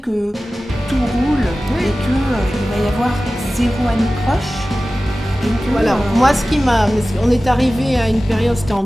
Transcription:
0.34 snare
0.52 snare
0.69 G1 G2 D3 G3 D4 D5, kick, open hi-hat
0.88 G1 G2 D3 G3, open hi-hat
0.97 kick
1.05 G1 G2 D3 G3 F#4 F#5, snare, open hi-hat
1.24 G1 G2 D3 G3, open hi-hat
1.42 D2 G2 D3 G3 E4 E5, kick, open hi-hat
1.60 G1 G2 D3 G3, open hi-hat
1.78 G1 G2 D3 G3 D4 D5, snare, open hi-hat
1.97 G1 G2 D3 G3, open hi-hat
2.16 G1 G2 D3 G3 B3 B4, kick, open hi-hat
2.34 G1 G2 D3 G3 B3 B4, open hi-hat
2.43 kick
2.52 G1 G2 D3 G3, snare, open hi-hat
2.70 G1 G2 D3 G3, open hi-hat
2.88 D2 G2 D3 G3, kick, open hi-hat
3.06 G1 G2 D3 G3, open hi-hat
3.24 A1 A2 E3 A3, snare, open hi-hat
3.42 F1 F2 C3 F3, open hi-hat
3.61 G1 G2 D3 G3 D4 D5, kick, open hi-hat
3.79 G1 G2 D3 G3, open hi-hat
3.89 kick
3.98 G1 G2 D3 G3 F#4 F#5, snare, open hi-hat
4.16 G1 G2 D3 G3, open hi-hat
4.34 D2 G2 D3 G3 G4 G5, kick, open hi-hat
4.52 G1 G2 D3 G3, open hi-hat
4.70 G1 G2 D3 G3, snare, open hi-hat
4.87 G1 G2 D3 G3, open hi-hat
5.06 G1 G2 D3 G3, kick, open hi-hat
5.24 G1 G2 D3 G3, open hi-hat
5.33 kick
5.42 G1 G2 D3 G3, snare, open hi-hat
5.60 G1 G2 D3 G3, open hi-hat
5.78 D2 G2 D3 G3, kick, open hi-hat
5.96 G1 G2 D3 G3, open hi-hat
6.14 C2 C3 G3 C4, snare, open hi-hat
6.32 A1 A2 E3 A3, snare
6.49 G1 G2 D3 G3, kick, crash
6.68 G1 G2 D3, kick, open hi-hat
6.86 G2 D3, snare, open hi-hat
7.04 G1 G2 D3 G3, open hi-hat
7.23 G1 G2 D3, kick, open hi-hat
7.41 G1 G2 D3, kick, open hi-hat
7.58 D2 G2 D3 G3, snare, open hi-hat
7.77 G2 D3, open hi-hat
7.95 G1 G2 D3, kick, open hi-hat
8.13 G1 G2 D3 G3, kick, open hi-hat
8.31 G2 D3, snare, open hi-hat
8.49 G1 G2 D3, open hi-hat
8.67 G1 G2 D3 G3, kick, open hi-hat

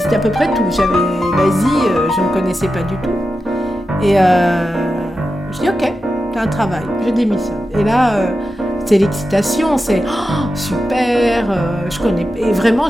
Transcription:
0.04 G1
0.09 D#5
0.36 G5
0.47 A#3 C4 D4 D#4 F4
0.52 A#5
0.78 D6
0.89 A#3 C4 D4 D#4 F4
0.94 D#6
1.22 C6
1.32 G1 G2
1.37 D6
1.65 C6
1.74 A#3 C4 D4 D#4 F4
1.80 D6
1.96 D#6
2.09 A#5
2.17 A#3 C4 D4 D#4 F4
2.61 C2
3.02 A#3 C4 D4 D#4 F4
3.45 A#3 C4 D4 D#4 F4
3.89 G1 G2
4.31 A#3 C4 D4 D#4 F4
4.74 A#3 C4 D4 D#4 F4
5.17 G1
5.59 A#3 C4 D4 D#4 F4
6.03 A#3 C4 D4 D#4 F4
6.45 G1
6.87 A#3 C4 D4 D#4 F4
7.30 A#3 C4 D4 D#4 F4
7.74 G1
8.16 A#3 C4 D4 D#4 F4
8.59 A#3 C4 D4 D#4 F4
9.02 G1
9.44 A#3 C4 D4 D#4 F4
9.87 A#3 C4 D4 D#4 F4
10.29 G1 G2
10.71 A#3 C4 D4 D#4 F4
11.14 A#3 C4 D4 D#4 F4
11.56 G1
11.99 A#3 C4 D4 D#4 F4
12.42 A#3 C4 D4 D#4 F4

